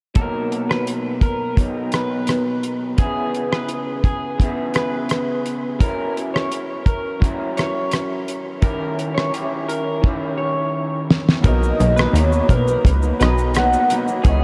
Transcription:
0.14 B2 F#3 A#3 A#4, kick, closed hi-hat
0.19 D#4
0.52 closed hi-hat
0.69 B4, cross-stick
0.87 closed hi-hat
1.21 A#4, kick, closed hi-hat
1.56 B2 F#3, kick, closed hi-hat
1.60 D#4
1.92 B4, cross-stick, closed hi-hat
2.27 cross-stick, closed hi-hat
2.63 closed hi-hat
2.97 C#3 B3 E4 G#4, kick, closed hi-hat
3.02 G#4
3.35 closed hi-hat
3.52 B4, cross-stick
3.69 closed hi-hat
4.04 G#4, kick, closed hi-hat
4.38 C#3 B3 E4, kick, closed hi-hat
4.43 G#4
4.74 B4, cross-stick, closed hi-hat
5.09 cross-stick, closed hi-hat
5.46 closed hi-hat
5.79 F#3 C#4 E4 A#4, kick, closed hi-hat
5.84 A#4
6.17 closed hi-hat
6.34 C#5, cross-stick
6.52 closed hi-hat
6.86 A#4, kick, closed hi-hat
7.20 F#3 C#4 E4, kick
7.24 A#4, closed hi-hat
7.57 C#5, cross-stick, closed hi-hat
7.91 cross-stick, closed hi-hat
8.28 closed hi-hat
8.61 D#3 C#4 E4 G4 A#4, kick, closed hi-hat
8.99 closed hi-hat
9.15 C#5, cross-stick
9.31 D#3 C#4 E4 G4, closed hi-hat
9.68 A#4, closed hi-hat
10.02 D#3 C#4 E4, kick
10.06 G4
10.38 C#5
11.11 snare
11.29 snare
11.41 B2 F#3 B3 F#4 A#4 A#5, kick, closed hi-hat, shaker
11.45 B1 A#3 D#4 D#5
11.63 shaker
11.78 B1 B2 F#3 A#3 D#4, closed hi-hat, shaker
11.96 B4, cross-stick, shaker
12.13 D#2 B2 F#3 A#3 D#4, closed hi-hat, shaker
12.18 C#5
12.32 shaker
12.48 B1 B2 F#3 A#3 D#4 A#4, kick, closed hi-hat, shaker
12.52 B4
12.67 F#3 A#3 D#4, shaker
12.85 C#2 B4, kick, closed hi-hat, shaker
13.02 F#3 A#3 D#4, shaker
13.19 B1 B2 F#3 B3 D#4 F#4 B4 D#5 A#5, cross-stick, closed hi-hat, shaker
13.38 shaker
13.55 B2 F#3 A#3 D#4 F#5, cross-stick, closed hi-hat, shaker
13.73 shaker
13.89 B2 F#3 A#3 D#4, closed hi-hat, shaker
14.06 F#3 A#3 D#4, shaker
14.23 C#2 C#3 B3 E4 G#4, kick, closed hi-hat, shaker
14.27 G#4 C#5 D#5

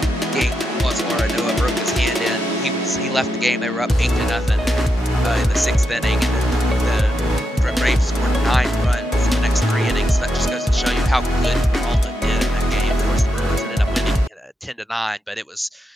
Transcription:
Already playing: E3 G#3 B3 C#4 D#4 F#4 G#4, riser
0.02 E1 B3 E4 F#4 G#4 D#5, kick, snare, closed hi-hat
0.22 snare, closed hi-hat
0.33 E2 B3 E4 F#4 G#4 F#5, closed hi-hat
0.41 kick, snare, closed hi-hat
0.52 E5, closed hi-hat
0.60 F#1 A3 C#4 E4 F#4 G#4 C#5, snare, closed hi-hat
0.79 F#1 F#3 A3 C#4 E4 F#4 G#4 C#5, kick, snare, closed hi-hat
0.91 snare
0.99 B4, snare, closed hi-hat
1.09 F#1 F#3 A3 C#4 E4 F#4 G#4 C#5, snare, closed hi-hat
1.19 C#5, kick, snare, closed hi-hat
1.30 snare, closed hi-hat
1.36 F#1 F#3 A3 C#4 E4 F#4 G#4 C#5, snare, closed hi-hat
1.40 A4
1.49 E5, snare
1.57 F#1 A3 E4 F#4 G#4 C#5, kick, snare, closed hi-hat
1.68 snare
1.77 snare, closed hi-hat
1.88 F#1 A3 E4 F#4 G#4 E5, snare, closed hi-hat
1.96 kick, snare, closed hi-hat
2.07 snare, closed hi-hat
2.15 F#1 A3 E4 F#4 G#4 C#5, snare, closed hi-hat
2.26 snare
2.34 F#3 A3 C#4 E4 G#4
2.64 F#3 A3 C#4 E4 G#4
2.91 F#3 A3 C#4 E4
2.95 G#4
3.90 B1 C#3 D#3 G#3 A3 B3 D#4 G#4 A4 B4 C#5, kick, closed hi-hat, crash, impact
4.09 A4, closed hi-hat
4.20 B1 B3 D#4 G#4 A4 C#5
4.28 B4, closed hi-hat
4.48 B1 B3 D#4 G#4 A4 C#5, kick, closed hi-hat
4.59 D#5
4.67 B1 B3 D#4 G#4 A4 C#5, snare, closed hi-hat
4.78 snare
4.86 kick, closed hi-hat
4.97 B1 B3 D#4 G#4 A4 F#5
5.06 closed hi-hat
5.25 B1 B3 D#4 G#4 A4 B4 C#5, closed hi-hat
5.36 snare
5.44 B1 B3 D#4 G#4 A4 C#5, kick, closed hi-hat
5.55 D#5, snare
5.64 closed hi-hat
5.75 B1 B3 D#4 G#4 A4 C#5, kick
5.83 closed hi-hat
6.03 B1 B3 D#4 G#4 A4 C#5, closed hi-hat
6.22 B1 B3 D#4 G#4 A4 C#5, snare, closed hi-hat
6.41 closed hi-hat
6.52 B1 B3 D#4 G#4 A4 F#5, snare
6.61 closed hi-hat
6.71 C#5
6.80 B1 B3 D#4 G#4 A4 C#5, closed hi-hat
6.99 A1 B3 D#4 G#4 A4 C#5, kick, closed hi-hat
7.18 B4, closed hi-hat
7.30 A1 B3 D#4 G#4 A4 C#5
7.38 C#5, closed hi-hat
7.57 A1 B3 D#4 G#4 A4 C#5, kick, closed hi-hat
7.68 E5
7.77 A1 B3 D#4 G#4 A4 C#5, snare, closed hi-hat
7.88 snare
7.96 kick, closed hi-hat
8.07 A1 B3 D#4 G#4 A4 E5
8.15 closed hi-hat
8.35 A1 B3 D#4 G#4 A4 C#5, closed hi-hat
8.46 snare
8.54 A1 B3 D#4 G#4 A4 C#5, kick, closed hi-hat
8.65 E5, snare
8.73 closed hi-hat
8.84 A1 B3 D#4 G#4 A4 C#5 D#5, kick
8.93 closed hi-hat
9.12 A1 B3 D#4 G#4 A4 C#5, closed hi-hat
9.31 A1 B3 D#4 G#4 A4 C#5, snare, closed hi-hat
9.51 closed hi-hat
9.62 A2 B3 D#4 G#4 A4 E5, snare
9.70 closed hi-hat
9.81 G#4
9.90 E1 F#3 B3 D#4 E4 F#4 G#4 D#5, closed hi-hat
10.09 E1 B3 E4 F#4 G#4 D#5, kick, closed hi-hat
10.28 C#5, closed hi-hat
10.39 E1 B3 E4 F#4 G#4 D#5
10.48 D#5, closed hi-hat
10.67 E1 B3 E4 F#4 G#4 D#5, kick, closed hi-hat
10.78 F#5
10.86 E1 B3 E4 F#4 G#4 D#5, snare, closed hi-hat
10.97 snare
11.06 kick, closed hi-hat
11.17 E1 B3 E4 F#4 G#4 F#5
11.25 closed hi-hat
11.44 E1 B3 E4 F#4 G#4 D#5, closed hi-hat
11.55 snare
11.64 E1 B3 E4 F#4 G#4 D#5, kick, closed hi-hat
11.75 F#5, snare
11.83 closed hi-hat
11.94 E1 B3 E4 F#4 G#4 D#5 E5, kick
12.03 closed hi-hat
12.22 E1 B3 E4 F#4 G#4 C#5 D#5, closed hi-hat
12.41 E1 B3 E4 F#4 G#4 D#5, snare, closed hi-hat
12.61 closed hi-hat
12.71 E1 B3 E4 F#4 G#4 F#5, snare
12.80 closed hi-hat
12.91 E5
12.99 F#1 C#3 A3 E4 F#4 G#4 C#5, closed hi-hat
13.19 F#1 A3 E4 F#4 G#4 C#5, kick, closed hi-hat
13.38 B4, closed hi-hat
13.49 F#1 A3 E4 F#4 G#4 C#5
13.57 C#5, closed hi-hat
13.77 F#1 A3 E4 F#4 G#4 C#5, kick, closed hi-hat
13.88 E5
13.96 F#1 A3 E4 F#4 G#4 C#5, snare, closed hi-hat
14.07 snare
14.15 kick, closed hi-hat

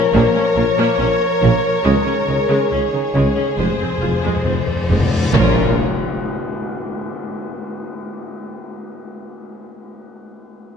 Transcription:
Already playing: F3 A#4 C#5
0.13 A#1 A#2 A#3
0.35 A#2 C#4
0.56 A#1 A#2 F4
0.78 A#2 A#3
0.99 A#1 A#2 C#4
1.41 A#1 A#2 A#3
1.82 C#2 C#3 D#3 G#3 G#4, reverse cymbal
2.06 C#3 C#4
2.27 C#2 C#3 D#4
2.49 C#3 G#3
2.71 C#2 C#3 C#4 G#4
2.93 C#3 D#4
3.14 C#2 C#3 G#3
3.36 C#3 C#4
3.58 F1 F2 F3 G#3 C5
3.68 F2
3.75 F2
3.80 F2 C4
3.90 F2
3.98 F2 F4
4.02 F1 F2
4.12 F2
4.19 F2
4.23 F2 G#3
4.28 F2
4.36 F2
4.44 F1 F2 C4
4.52 F2
4.61 F2
4.68 F2
4.76 F2
4.84 F2
4.89 F1 F2 G#3
5.00 F2
5.08 F2
5.17 F2
5.25 F2
5.33 A#1 A#2 F3 F4 A#4 C#5, tam-tam, impact

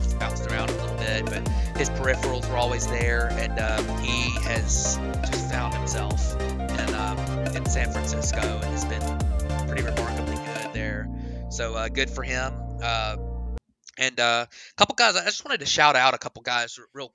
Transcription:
Already playing: A#1 A#3 F4 A4 C5 D5 C6
0.01 A#4 F5
0.11 D5, closed hi-hat
0.20 A#1 A#3 F4 C5 D5 F5 A5
0.30 A4, closed hi-hat
0.40 A#4 C5
0.49 A#1 A#3 F4 C5 D5 A5, closed hi-hat
0.59 A#1 A#3 F4 C5 D5 F5 A5, cross-stick
0.69 A4, snare, closed hi-hat
0.78 A#1 A#3 F4 A#4 C5 D5 D#5 A5
0.88 D5, closed hi-hat
0.98 A#1 A#3 F4 C5 D5 A5
1.07 A#1 A#3 F4 A4 C5 D5 A#5, closed hi-hat
1.17 A4 A#4
1.27 D5, cross-stick, closed hi-hat, open hi-hat
1.33 F5, cross-stick, closed hi-hat
1.46 A1 A3 F4 C5 D#5 G5 A5, kick, closed hi-hat, ride
1.56 F5
1.65 D#5 A5, closed hi-hat
1.75 A1 A3 F4 C5 D#5 F5 G5
1.85 A4 G5, closed hi-hat
1.95 C5
2.04 A1 A3 F4 C5 D#5 G5, kick, closed hi-hat
2.14 A1 A3 F4 C5 D#5 F5 G5 A5, cross-stick
2.23 A4, snare, closed hi-hat
2.33 C5
2.43 A1 A3 F4 C5 D#5 G5, closed hi-hat
2.53 A5
2.62 A1 A3 F4 A4 C5 D#5 A5, closed hi-hat
2.72 C5
2.81 A1 A3 F4 C5 D#5 A5 C6, closed hi-hat, open hi-hat
2.88 F5, closed hi-hat
3.01 A4, kick, closed hi-hat, ride
3.11 F5
3.20 D#5, closed hi-hat
3.30 A1 A3 F4 C5 D#5 F5 G5
3.40 A4, closed hi-hat
3.50 C5 G5
3.59 A1 A3 F4 C5 D#5 G5, kick, closed hi-hat
3.69 A1 A3 F4 C5 D#5 F5 G5, cross-stick
3.78 A4, snare, closed hi-hat
3.88 A1 A3 F4 C5 D#5 G5 A#5
3.98 D#5, closed hi-hat
4.07 A1 A3 F4 C5 D#5 G5 A5 C6
4.17 A1 A3 F4 C5 D#5 A5 D#6, closed hi-hat
4.27 C6 D6, kick
4.36 A4, cross-stick, closed hi-hat, open hi-hat
4.43 C5, cross-stick, closed hi-hat
4.56 C2 C4 G4 D5 D#5 G5 A#5, kick, closed hi-hat, ride
4.66 D#5
4.75 C5 G5, closed hi-hat
4.85 C2 C4 G4 D5 D#5 A#5
4.95 G4 F5, closed hi-hat
5.04 A#4
5.14 C2 C4 G4 C5 D5 D#5 A#5, kick, closed hi-hat
5.24 C2 C4 G4 D5 D#5 G5 A#5, cross-stick
5.33 G4, snare, closed hi-hat
5.43 A#4
5.52 C2 C4 G4 C5 D5 D#5 A#5, closed hi-hat
5.62 G5 A5
5.72 C2 C4 G4 D5 D#5 C6, closed hi-hat
5.82 A#4
5.91 C2 C4 G4 C5 D5 D#5 G5 A#5, closed hi-hat, open hi-hat
5.98 D#5, closed hi-hat
6.11 G4, kick, closed hi-hat, ride
6.20 D#5
6.30 C5, closed hi-hat
6.40 C2 C4 G4 D5 D#5 A#5
6.49 G4, closed hi-hat
6.59 A#4 F5
6.69 C2 C4 G4 C5 D5 D#5 A#5, closed hi-hat
6.78 C2 C4 G4 D5 D#5 A#5, cross-stick
6.88 G4, snare, closed hi-hat
6.98 C2 C4 G4 A#4 D5 D#5 A5 A#5
7.07 C5, closed hi-hat
7.17 C2 C4 G4 D5 D#5 F5 G5 A#5
7.27 C2 C4 G4 D5 D#5 C6, closed hi-hat
7.36 A#4 D5
7.46 C5, cross-stick, closed hi-hat, open hi-hat
7.53 D#5, cross-stick, closed hi-hat
7.65 D2 D3 D4 A4 C5 F5 A5, kick, closed hi-hat, ride
7.75 F5
7.85 D5 F5, closed hi-hat
7.95 D2 D3 D4 C5 F5 A5
8.04 A4 D5, closed hi-hat
8.14 C5
8.23 D2 D3 D4 C5 D5 F5 A5, kick, closed hi-hat
8.33 D2 D3 D4 C5 F5 A5, cross-stick
8.43 A4, snare, closed hi-hat
8.53 C5
8.62 D2 D3 D4 C5 D5 F5 A5, closed hi-hat
8.72 G5 A5
8.82 D2 D3 D4 A4 C5 F5 C6, closed hi-hat
8.91 C5
9.01 D2 D3 D4 C5 D5 F5 A5, closed hi-hat, open hi-hat
9.07 F5, closed hi-hat
9.20 A4, kick, closed hi-hat, ride
9.30 D5 F5
9.40 D5, closed hi-hat
9.49 D2 D3 D4 C5 F5 A5
9.59 A4, closed hi-hat
9.69 C5 D5
9.78 D2 D3 D4 C5 D5 F5 A5, kick, snare, closed hi-hat
9.88 D2 D3 D4 C5 F5 A5, cross-stick
9.98 A4, snare, closed hi-hat
10.07 D2 D3 D4 C5 F5 G5 A5
10.17 A5, closed hi-hat
10.27 D2 D3 D4 C5 D5 F5 A5 C6
10.36 C5, closed hi-hat
10.46 D3 D4 C5 F5 A5
10.56 A5, cross-stick, closed hi-hat, open hi-hat
10.62 A5, cross-stick, closed hi-hat
10.73 A#1 F3 A#3 C4 D4 A4 A5, crash, downlifter
10.85 F5
10.94 D5
11.04 F5
11.14 A4
11.24 A#4
11.33 D5
11.43 F5
11.52 A4
11.62 A#4
11.72 D5
11.81 A5
11.91 A4
12.01 A#4
12.10 D5
12.20 F5
12.30 A4
12.40 F5
12.49 D5
12.59 F5
12.69 A4
12.78 A#4
12.88 D5
12.98 F5
13.07 A4
13.17 A#4
13.27 D5
13.36 A5
13.46 A4

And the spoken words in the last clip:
He's bounced around a little bit, but his peripherals were always there, and um, he has just found himself in um, in San Francisco and has been pretty remarkably good there. So uh, good for him. Uh, and uh, a couple guys, I just wanted to shout out a couple guys real